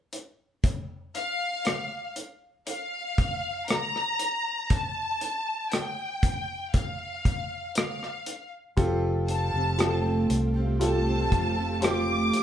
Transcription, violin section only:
1.16 2.13 F5 medium
2.68 3.66 F5 medium
3.70 4.71 A#5 medium
4.72 5.73 A5 medium
5.73 6.75 G5 medium
6.75 7.72 F5 medium
7.77 8.49 F5 medium
9.29 10.27 A5 medium
10.83 11.80 A5 medium
11.84 12.43 D6 medium

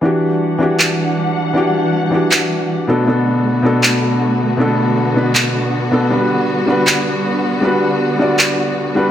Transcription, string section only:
0.04 2.85 E3 medium
0.04 2.86 G3 medium
0.04 2.85 D4 medium
0.04 2.86 F#5 medium
2.88 9.10 D3 medium
2.88 6.08 A3 medium
2.88 9.10 B3 medium
2.88 9.10 F#4 medium
6.11 9.10 G3 medium

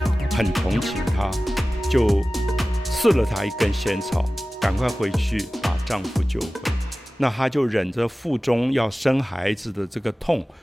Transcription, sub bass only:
0.00 0.36 C#2 medium
0.45 0.52 D#1 medium
0.96 1.03 D#1 medium
1.33 1.41 G#1 medium
1.47 1.76 D#1 loud
1.83 2.27 C#2 medium
2.34 2.78 A#1 loud
2.85 2.94 A#1 loud

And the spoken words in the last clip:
很同情他，就赐了他一根仙草，赶快回去把丈夫救回。那他就忍着腹中要生孩子的这个痛，